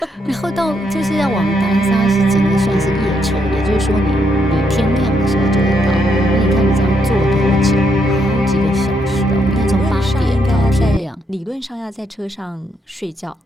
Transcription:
0.15 synth drone C2 G2, cello section C3, cello G3
1.34 cello section G4
2.72 cello D#3
3.04 kettle gongs D4
3.35 cello D3
3.99 cello D#3
4.04 cello section C4
5.26 cello F3
6.52 cello G3
7.50 kettle gongs D#2
10.26 ambient pad D#4

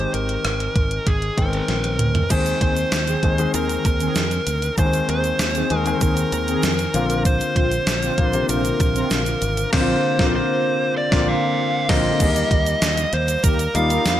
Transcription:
Already playing: grand piano D#3 G#3 C4 G4, lead electric guitar C5
0.14 fingered electric bass G#1, lead electric guitar A#4, closed hi-hat
0.29 closed hi-hat
0.45 fingered electric bass G#1, cross-stick, closed hi-hat
0.60 closed hi-hat
0.76 fingered electric bass G#1, kick, closed hi-hat
0.91 closed hi-hat
1.07 fingered electric bass G#1, lead electric guitar G#4, kick, closed hi-hat
1.22 closed hi-hat
1.37 fingered electric bass G#1, grand piano D#3 G#3 B3 G5, lead electric guitar A#4, kick, closed hi-hat
1.44 grand piano C4
1.53 closed hi-hat
1.68 fingered electric bass A#1, snare, closed hi-hat
1.84 closed hi-hat
1.99 fingered electric bass D2, closed hi-hat, mid tom
2.15 closed hi-hat, floor tom
2.30 fingered electric bass D#2, grand piano D#3 G#3 C4 G#4, lead electric guitar C5, kick, closed hi-hat, crash, shaker
2.46 closed hi-hat, shaker
2.61 fingered electric bass D#2, analog polysynth D#3 C4 G#4, lead electric guitar C5, kick, closed hi-hat
2.77 closed hi-hat, shaker
2.92 fingered electric bass D#2, snare, closed hi-hat, shaker
3.07 analog polysynth D#3 C4 G#4, closed hi-hat, shaker
3.23 fingered electric bass D#2, grand piano D#3 G#3 C4 G#4, kick, closed hi-hat
3.38 grand piano D#3 G#3 C4 G#4, closed hi-hat, shaker
3.54 fingered electric bass D#2, analog polysynth D#3 C4 G#4, lead electric guitar A#4, closed hi-hat, shaker
3.69 closed hi-hat, shaker
3.85 fingered electric bass D#2, lead electric guitar A#4, kick, closed hi-hat, shaker
4.00 analog polysynth D#3 C4 G#4, closed hi-hat, shaker
4.16 fingered electric bass F2, snare, closed hi-hat, shaker
4.31 closed hi-hat, shaker
4.47 fingered electric bass D2, closed hi-hat, shaker
4.62 closed hi-hat, shaker
4.77 fingered electric bass D#2, grand piano D#3 G#3 A#3 G#4, lead electric guitar C5, kick, closed hi-hat, shaker
4.85 grand piano C4
4.93 closed hi-hat, shaker
5.09 fingered electric bass D#2, analog polysynth D#3 C4 G#4, lead electric guitar C5, closed hi-hat
5.24 closed hi-hat, shaker
5.39 fingered electric bass D#2, snare, closed hi-hat, shaker
5.55 analog polysynth D#3 C4 G#4, closed hi-hat, shaker
5.70 fingered electric bass D#2, grand piano D#3 G#3 C4 G#4, closed hi-hat
5.78 lead electric guitar A#4
5.86 grand piano D#3 G#3 C4 G#4, closed hi-hat, shaker
6.01 fingered electric bass D#2, analog polysynth D#3 C4 G#4, lead electric guitar A#4, kick, closed hi-hat, shaker
6.17 closed hi-hat, shaker
6.32 fingered electric bass D#2, lead electric guitar A#4, closed hi-hat, shaker
6.48 analog polysynth D#3 C4 G#4, closed hi-hat, shaker
6.63 fingered electric bass F2, snare, closed hi-hat, shaker
6.79 closed hi-hat, shaker
6.94 fingered electric bass A#1, grand piano D3 A#3 C4 F4, closed hi-hat, shaker
7.10 closed hi-hat, shaker
7.25 lead electric guitar C5, kick, closed hi-hat, shaker
7.41 closed hi-hat, shaker
7.56 fingered electric bass A#1, analog polysynth D3 C4 F4, lead electric guitar C5, kick, closed hi-hat
7.71 closed hi-hat, shaker
7.87 fingered electric bass A#1, snare, closed hi-hat, shaker
8.03 analog polysynth D3 C4 F4, closed hi-hat, shaker
8.18 fingered electric bass A#1, grand piano D3 A#3 C4 F4, kick, closed hi-hat
8.33 grand piano C3 A#3 C4 F4, closed hi-hat, shaker
8.40 grand piano D3
8.49 fingered electric bass A#1, analog polysynth D3 C4 F4, lead electric guitar A#4, closed hi-hat, shaker
8.65 closed hi-hat, shaker
8.80 fingered electric bass A#1, lead electric guitar A#4, kick, closed hi-hat, shaker
8.95 analog polysynth D3 C4 F4, closed hi-hat, shaker
9.11 fingered electric bass A#1, snare, closed hi-hat, shaker
9.26 closed hi-hat, shaker
9.42 fingered electric bass G#1, closed hi-hat, shaker
9.57 closed hi-hat, shaker
9.72 fingered electric bass A#1, grand piano D3 A#3 C4, analog polysynth D3 C4 F4, lead electric guitar C5, kick, snare, crash
9.80 grand piano F4
10.19 fingered electric bass A#1, grand piano D3 A#3 C4, analog polysynth D3 C4 F4, kick, snare
10.26 grand piano F4
10.36 lead electric guitar C5
10.97 lead electric guitar D5
11.11 fingered electric bass A#1, grand piano D3 A#3 C4, analog polysynth D3 C4 F4, kick, snare
11.28 lead electric guitar F5
11.89 fingered electric bass A#1, grand piano D3 A#3 C4, analog polysynth D3 C4 F4, lead electric guitar D#5, kick, snare, crash
12.20 fingered electric bass D#2, grand piano G3 A#3 D#4 G#4, kick, closed hi-hat, crash, shaker
12.27 grand piano A#4
12.36 closed hi-hat, shaker
12.51 fingered electric bass D#2, kick, closed hi-hat
12.66 closed hi-hat, shaker
12.82 fingered electric bass D#2, snare, closed hi-hat, tambourine, shaker
12.97 closed hi-hat, shaker
13.13 fingered electric bass D#2, lead electric guitar C5, closed hi-hat
13.28 closed hi-hat, shaker
13.44 fingered electric bass D#2, analog polysynth D#3 A#3 G4, lead electric guitar A#4, kick, closed hi-hat, shaker
13.59 closed hi-hat, shaker
13.74 fingered electric bass D#2, grand piano G3 A#3 D#4 F4, lead electric guitar F5, closed hi-hat, shaker
13.90 analog polysynth G3 D#4 A#4, closed hi-hat, shaker
14.05 fingered electric bass F2, snare, closed hi-hat, tambourine, shaker

